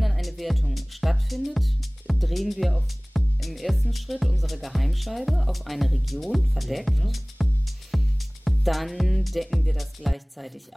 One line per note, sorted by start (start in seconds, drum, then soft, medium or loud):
0.24 open hi-hat medium
0.24 shaker medium
0.38 shaker soft
0.50 kick loud
0.50 shaker soft
0.77 open hi-hat medium
0.77 shaker medium
0.91 shaker soft
1.03 kick loud
1.03 shaker soft
1.30 open hi-hat medium
1.30 shaker medium
1.44 shaker soft
1.56 kick loud
1.56 shaker soft
1.83 open hi-hat medium
1.83 shaker medium
1.98 shaker soft
2.09 kick loud
2.09 shaker soft
2.36 open hi-hat medium
2.36 shaker medium
2.51 shaker soft
2.63 kick loud
2.63 shaker soft
2.89 open hi-hat medium
2.89 shaker medium
3.04 shaker soft
3.16 kick loud
3.16 shaker soft
3.42 open hi-hat medium
3.42 shaker medium
3.57 shaker soft
3.69 kick loud
3.69 shaker soft
3.95 open hi-hat medium
3.95 shaker medium
4.10 shaker soft
4.22 kick loud
4.22 shaker soft
4.49 open hi-hat medium
4.49 shaker medium
4.63 shaker soft
4.75 kick loud
4.75 shaker soft
5.02 open hi-hat medium
5.02 shaker medium
5.16 shaker soft
5.28 kick loud
5.28 shaker soft
5.55 open hi-hat medium
5.55 shaker medium
5.69 shaker soft
5.81 kick loud
5.81 shaker soft
6.08 open hi-hat medium
6.08 shaker medium
6.22 shaker soft
6.34 kick loud
6.34 shaker soft
6.61 open hi-hat medium
6.61 shaker medium
6.75 shaker soft
6.87 kick loud
6.87 shaker soft
7.14 open hi-hat medium
7.14 shaker medium
7.29 shaker soft
7.41 kick loud
7.41 shaker soft
7.67 open hi-hat medium
7.67 shaker medium
7.82 shaker soft
7.94 kick loud
7.94 shaker soft
8.20 open hi-hat medium
8.20 shaker medium
8.35 shaker soft
8.47 kick loud
8.47 shaker soft
8.73 open hi-hat medium
8.73 shaker medium
8.88 shaker soft
9.00 kick loud
9.00 shaker soft
9.26 open hi-hat medium
9.26 shaker medium
9.41 shaker soft
9.53 kick loud
9.53 shaker soft
9.80 open hi-hat medium
9.80 shaker medium
9.94 shaker soft
10.06 kick loud
10.06 shaker soft